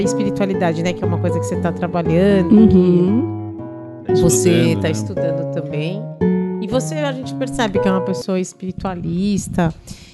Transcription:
nylon-string guitar
0.04 C#3 C#4 B4
0.53 A2 A4
1.03 G#2 G#4
1.29 B4
1.54 F#2 A4
2.05 E2 G#4
2.31 E4
2.57 F#2 F#4
3.07 G#2 E4
3.58 B2
4.08 A2 C#4 F#4
4.62 B2
5.17 C#3 C#5
5.70 D#3
6.21 F#3 A4
6.71 D#3
7.23 C#3
7.75 B2 B4

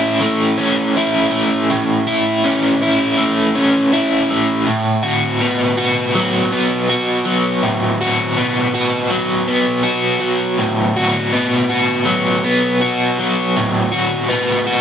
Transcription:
overdriven electric guitar
Already playing: A2 A3 C#4 E4
0.21 A3
0.58 C#4
0.97 E4
1.32 A3
1.70 A2
2.07 E4
2.44 C#4
2.82 E4
3.18 A3
3.55 C#4
3.93 E4
4.30 A3
4.67 A2
5.03 F#4
5.40 B3
5.77 F#4
6.15 F#3
6.52 B3
6.89 F#4
7.26 F#3
7.63 A2
8.01 F#4
8.37 B3
8.74 F#4
9.10 F#3
9.47 B3
9.83 F#4
10.21 F#3
10.58 A2
10.96 F#4
11.33 B3
11.70 F#4
12.06 F#3
12.45 B3
12.82 F#4
13.19 F#3
13.57 A2
13.92 F#4
14.29 B3
14.66 F#4

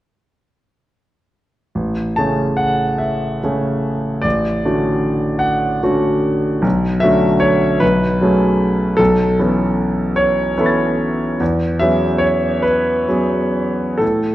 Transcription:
grand piano
1.75 A1
2.16 C#3 A3 C#4 G#4 A5
2.57 F#5
2.98 E5
3.43 C#3 A3 C#4 G#4
4.21 A1 D5
4.65 D3 A3 C#4 F#4
5.39 F#5
5.83 D3 A3 C#4 F#4
6.62 B1
7.00 D3 A3 C#4 F#4 E5
7.40 C#5
7.80 B1 B4
8.21 F#3 A3 C#4 G#4
8.97 B1 A4
9.39 E3 B3 C#4 A4
10.16 C#5
10.57 E3 B3 C#4 A4 E5 B5
10.64 C#6 A6
11.40 E2
11.80 F#3 B3 C#4 G#4 E5
12.19 C#5
12.63 B4
13.09 F#3 B3 C#4 G#4
13.98 A2 A4

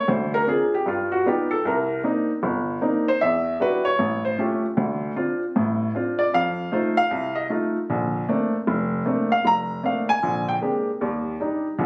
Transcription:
upright piano
0.08 D2 D3 C5
0.34 A#4
0.47 C4 D4 F4 G#4
0.74 G4
0.86 G2 F4
1.12 F#4
1.26 G3 B3 D#4 F4 G4
1.51 A4
1.65 C2 A#4
2.04 A#3 C4 D4 D#4
2.43 G1
2.81 A#3 C4 D4 D#4
3.08 C5
3.21 E2 E5
3.60 G3 D4 E4 F#4 B4
3.85 C#5
3.99 A1
4.25 C5
4.38 A3 C#4 F4 G4
4.77 D2 D3
5.16 C4 D4 F4
5.56 A1 A2
5.95 C4 D4 F4
6.19 D5
6.34 F2 F5
6.72 A3 D#4 F4 C5
6.97 F5
7.11 C2
7.35 D#5
7.50 A3 D#4 F4
7.90 A#1 D3
8.29 A3 A#3 C4 D4
8.67 F1
9.06 A3 A#3 C4 D4
9.32 F5
9.45 F1 A#5
9.83 A3 A#3 C4 D4 F5
10.09 G#5
10.23 A#1 D3
10.49 G5
10.61 G#3 A#3 C4 D4 G4
11.01 D#2 G3
11.40 G3 D4 D#4
11.78 A#1 D3

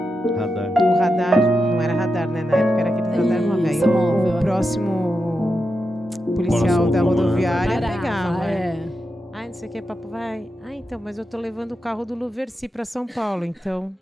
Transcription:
upright piano
Already playing: F#3 A#3 D#4 F#5
0.24 A#3
0.76 F#3 F5
1.32 A#2 D#5
1.93 D#4
2.52 A3 C#5
3.18 F3
3.82 A#2 C5
4.59 D#4
5.38 A3
6.27 F3
6.48 A#1
6.59 F2
6.69 F3
6.79 A#3
6.89 C#4
6.99 F4
7.06 C#5

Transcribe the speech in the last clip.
Radar. o radar, não era radar, né? Na época era aquele radar móvel. Isso, o, móvel, o é. próximo policial Próximo da comando rodoviária Parava, pegava. é. é. Ah, não sei o que, papo, vai. Ah, então, mas eu tô levando o carro do Luversi pra São Paulo, então.